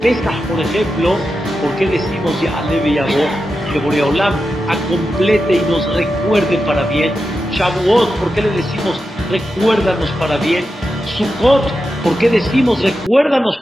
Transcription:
Already playing: A4
0.01 D1 D2 A2 D3 F4 A4 D5, tambourine
0.21 D1 D2 A2 D3 F4 A4 D5, kick, open hi-hat, tambourine
0.39 D2 F4 A4 D5
0.43 A2 D3, kick, tambourine
0.60 D1 D2 A2 F4 A4 D5, tambourine
0.64 D3 C5, snare, open hi-hat
0.81 D1 D2 A2 D3 F4 A4 D5, kick, tambourine
1.03 G1 G2 D3 G3 G4 A#4 D5, kick, crash, tambourine
1.23 G1 G2 D3 G3 G4 A#4 D5, kick, tambourine
1.44 G1 G2 D3 G3 G4 A#4 D5, snare, open hi-hat, tambourine
1.64 G1 G2 D3 G3 G4 A#4 D5, tambourine
1.85 G1 G2 D3 G3 G4 A4 A#4 D5, kick, open hi-hat
2.05 G1 G2 D3 G3 G4 A#4 D5, kick, tambourine
2.25 G1 G2 D3 G3 G4 A#4 C5, snare, open hi-hat, tambourine
2.29 E5
2.45 G1 G2 D3 G3 G4, kick, tambourine
2.49 A#4 D5
2.67 G1 G2 D3 G3 G4 A#4 D5, kick, open hi-hat, tambourine
2.87 G1 G2 D3 G3 G4 A#4 D5, kick, tambourine
3.08 G1 G2 D3 G3 G4 A#4 D5, snare, open hi-hat, tambourine
3.29 G1 G2 D3 G3 G4 A#4 D5, tambourine
3.48 G1 G2 D3 G3 G4 A#4 D5, kick, open hi-hat
3.70 G2 D3 G3 G4 A#4 F5, kick, tambourine
3.90 G1 G2 D3 G3 G4 A#4 D5, snare, open hi-hat, tambourine
4.10 G1 G2 D3 G3 G4 A#4 D5, kick, tambourine
4.31 D1 D2 A2 D3 F4 A4 D5, kick, open hi-hat, tambourine
4.51 D1 D2 A2 D3 F4 A4 D5, kick, tambourine
4.71 D1 D2 A2 D3 F4 A4 D5, snare, open hi-hat, tambourine
4.91 D1 D2 A2 D3 F4 A4 D5, tambourine
5.11 D1 D2 A2 D3 F4 A4 D5, kick, open hi-hat
5.31 D1 D2 A2 D3 F4, kick, tambourine
5.36 A4 D5
5.52 D1 D2 A2 D3 F4 A4, snare, open hi-hat, tambourine
5.57 C5
5.73 D1 D2 A2 D3 F4 A4 D5, kick, tambourine
5.93 D1 D2 A2 D3 F4 A4 D5, kick, open hi-hat, tambourine
6.14 D1 D2 A2 D3 F4 A4 D5, kick, tambourine
6.33 D1 D2 A2 D3 F4 A4 D5, snare, open hi-hat, tambourine
6.53 D1 D2 A2 D3 F4 A4
6.57 D5
6.73 D1 D2 A2 D3 F4 A4 D5, kick, open hi-hat, tambourine
6.93 D2 A2 D3 F4 A4 D5, kick, tambourine
7.13 D1 D2 A2 D3 F4 A4 D5, snare, open hi-hat, tambourine
7.34 D1 D2 A2 D3 F4 A4 D5, kick, tambourine
7.54 D1 D2 F4 A4 D5, kick, crash, tambourine
7.74 D1 D2 F4, ride, tambourine
7.78 A4 D5
7.95 G1 G2 F4, snare, ride, tambourine
7.99 A4 D5
8.15 E1 E2 F4, kick, ride, tambourine
8.20 A4 D5
8.35 D1 D2 F4 A4 D5, kick, ride
8.55 F4 A4 D5, ride, tambourine
8.76 G1 G2 F4 A4 D5, snare, ride, tambourine
8.97 F4 A4 D5, muted overdriven electric guitar stroke, muted fingered electric bass stroke, ride, tambourine
9.17 D1 D2 F4 A4 D5, kick, ride, tambourine
9.36 D1 D2 F4 A4 D5, ride, tambourine
9.58 G1 G2 F4 A4 D5, snare, ride, tambourine
9.78 E1 E2 F4 A4 D5, kick, ride, tambourine
9.99 D1 D2 F4 A4 C5, kick, ride
10.19 F4 A4 D5, ride, tambourine
10.40 G1 G2 F4 A4 D5, snare, ride, tambourine
10.61 F4 A4 D5, muted overdriven electric guitar stroke, muted fingered electric bass stroke, ride, tambourine
10.80 D1 D2 F4 A4 F5, kick, ride, tambourine
11.01 D1 D2 F4 A4 D5, ride, tambourine
11.21 G1 G2 F4 A4 D5, snare, ride, tambourine
11.40 E1 E2 F4 A4 D5, kick, ride
11.60 D2 F4 A4 D5, kick, ride
11.64 D3
11.81 D1 D2 F4 A4 C5, ride
11.85 tambourine
12.01 F1 F2 F4 A4 D5, snare, ride
12.05 tambourine
12.22 F4 A4 D5, ride, tambourine
12.43 D1 D2 F4 A4 D5, kick, ride, tambourine
12.63 D1 D2 F4 A4 D5, ride, tambourine
12.82 G1 G2 F4 A4 D5, snare, ride
12.86 tambourine
13.02 F4

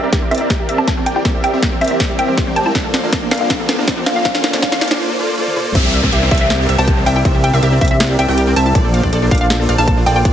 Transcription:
Already playing: E3 G3 A#3 C4 G4, riser
0.03 C2 C4 G4 A#4 D5 E5
0.12 C2 C4 G4 A#4 D5 E5, kick, snare, closed hi-hat
0.22 C4
0.31 C2 C4 G4 A#4 D5 E5, closed hi-hat
0.35 closed hi-hat
0.38 C4 E5, closed hi-hat
0.50 G4, kick, snare, closed hi-hat
0.60 G4
0.69 E5, closed hi-hat
0.78 C4 A5
0.88 G4 A5, kick, snare, closed hi-hat
0.97 C2 C4 G4 A#4 D5 G5
1.06 G5, closed hi-hat
1.16 E4 G5
1.25 C2 C4 G4 A#4 D5 E5, kick, snare, closed hi-hat
1.35 G4
1.44 E5 G5, closed hi-hat
1.53 C2 C4 G4 A#4 D5 E5
1.62 C2 C4 G4 A#4 D5 E5, kick, snare, closed hi-hat
1.72 C4
1.81 C2 C4 G4 A#4 D5 E5, closed hi-hat
1.84 closed hi-hat
1.88 C4 E5, closed hi-hat
2.00 G4, kick, snare, closed hi-hat
2.10 G4
2.19 E5 G5, closed hi-hat
2.28 C4
2.38 G4, kick, snare, closed hi-hat
2.47 C2 C4 G4 A#4 D5 G5
2.56 G5 A5, closed hi-hat
2.66 E4 A5
2.75 A#1 D3 F3 A3 A#3 D4 F4 A4 C5 D5, kick, snare, closed hi-hat
2.85 A4
2.94 F5, snare, closed hi-hat
3.03 A#1 A#3 D4 F4 A4 C5 D5
3.13 A#1 A#3 F4 A4 C5 D5, kick, snare, closed hi-hat
3.22 D4
3.31 A#1 A#3 D4 F4 A4 C5 D5 F5, snare, closed hi-hat
3.35 closed hi-hat
3.38 D4 F5, closed hi-hat
3.50 A#1 A#3 D4 F4 A4 C5 D5, kick, snare, closed hi-hat
3.60 A4
3.69 F5, snare, closed hi-hat
3.78 A#1 A#3 D4 F4 A4 C5 D5
3.87 A#1 A#3 F4 A4 C5 D5, kick, snare, closed hi-hat
3.97 D4
4.06 A#1 A#3 D4 F4 A4 C5 D5 F5, snare, closed hi-hat
4.16 D4 F5
4.25 A#1 A#3 D4 F4 A4 C5 D5 F5, kick, snare, closed hi-hat
4.35 A4 F5, snare
4.44 F5, snare, closed hi-hat
4.53 A#1 A#3 D4 F4 A4 C5 D5, snare
4.62 A#1 A#3 D4 F4 A4 C5 D5 F5, kick, snare, closed hi-hat
4.72 A4 F5, snare
4.81 F5, snare, closed hi-hat
4.85 closed hi-hat
4.88 A#1 A#3 D4 F4 A4 C5 D5, snare, closed hi-hat
5.00 A#3 F4 A4 C5 D5
5.19 A#3 F4 A4 C5 D5
5.38 A#3 F4 A4 C5 D5
5.47 high tom
5.56 A#3 F4 A4 C5 D5, mid tom
5.66 mid tom
5.75 C2 C4 G4 A#4 D5 E5, kick, closed hi-hat, crash, downlifter
5.85 G4
5.94 E5, closed hi-hat
6.03 C2 C4 G4 A#4 D5 E5, kick
6.13 C2 C4 G4 A#4 D5 E5, closed hi-hat
6.22 C4
6.31 C2 C4 G4 A#4 D5 E5, kick, closed hi-hat
6.35 closed hi-hat
6.38 C4 E5, closed hi-hat
6.50 G4, snare, closed hi-hat
6.60 G4
6.69 C2 C4 G4 A#4 D5 E5, closed hi-hat
6.78 C2 C4 G4 A#4 D5 G5 A5
6.88 G4 A5, kick, closed hi-hat
6.97 C4
7.06 C2 C4 G4 A#4 D5 E5 G5, open hi-hat
7.16 E4 G5
7.25 C2 C4 G4 A#4 D5 E5, kick, closed hi-hat
7.35 G4
7.44 E5 G5, closed hi-hat
7.53 C2 C4 G4 A#4 D5 E5
7.63 C2 C4 G4 A#4 D5 E5, closed hi-hat
7.72 C4
7.81 C2 C4 G4 A#4 D5 E5, kick, closed hi-hat
7.85 closed hi-hat
7.88 C4 E5, closed hi-hat
8.00 G4, snare, closed hi-hat
8.10 G4
8.19 C2 C4 G4 A#4 D5 E5 G5, closed hi-hat
8.28 C2 C4 G4 A#4 D5 G5
8.37 G4, closed hi-hat
8.47 C4
8.56 C2 C4 G4 A#4 D5 E5 G5 A5, open hi-hat
8.66 E4 A5
8.75 A#1 A#3 D4 F4 A4 C5 D5, kick, closed hi-hat
8.85 A4
8.94 F5, closed hi-hat
9.03 A#1 A#3 D4 F4 A4 C5 D5, kick
9.13 A#1 A#3 F4 A4 C5 D5, closed hi-hat
9.22 D4
9.31 A#1 A#3 D4 F4 A4 C5 D5 F5, kick, closed hi-hat
9.35 closed hi-hat
9.38 D4 F5, closed hi-hat
9.50 A4, snare, closed hi-hat
9.60 A4
9.69 A#1 A#3 F4 A4 C5 D5 F5, closed hi-hat
9.78 A#1 A#3 D4 F4 A4 C5 F5 A5
9.87 A4 A5, kick, closed hi-hat
9.97 D4
10.06 A#1 A#3 F4 A4 C5 D5 G5 A5, open hi-hat
10.16 F4 G5
10.25 A#1 A#3 D4 F4 A4 C5 D5, kick, closed hi-hat

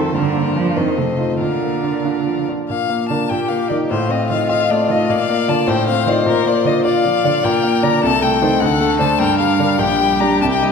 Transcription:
Already playing: F2 D#3 C4 F4 A4 C5
0.14 G2 D3 A#4
0.34 A#3
0.55 F3 D4 A#4
0.76 F2 D#3 C5 D#5
0.98 C3 A3
1.18 D#4 F4
1.40 A#2 D3 A#4 F5
1.63 A#3
1.83 D4 F4
2.05 D4 F4
2.27 F3
2.49 D4 F4
2.69 A#2 F5
2.90 A#3
3.09 D3 D4 A#4 A5
3.30 A#2 G4 G5
3.48 A#3 F5
3.69 D#3 D#4 A#4 D5
3.90 A2 F4 C5
4.09 C4 D#5
4.30 D#3 F4 D#5 F5
4.49 F4 D#5 F5
4.70 A3 D5
4.89 D#3 F4 D#5
5.09 A#2 D5 F5
5.29 A#3
5.48 D3 F4 D5 A5
5.67 A2 C5 G5
5.87 C4 F5
6.06 D#3 F4 D5 D#5
6.26 A#2 A#4
6.46 A#3 D5
6.65 D3 F4 D5 D#5
6.85 F4 D5 F5
7.05 F3
7.24 D3 F4 D5
7.44 A#2 A#4 G5
7.64 A#3
7.83 D3 D4 D5 A#5
8.03 C2 A4 A5
8.22 A3 G5
8.42 D#3 D#4 C5
8.60 D2 A4 F#5
8.80 A3
8.99 D3 D4 C5 A5
9.19 G2 A#4 G5
9.39 G3 F5
9.59 D3 D4 A#4
9.79 A#1 G4 G5
10.00 G3
10.20 G3 D4 G4 A#5
10.41 C2 A5
10.53 G5
10.63 G3 D#5

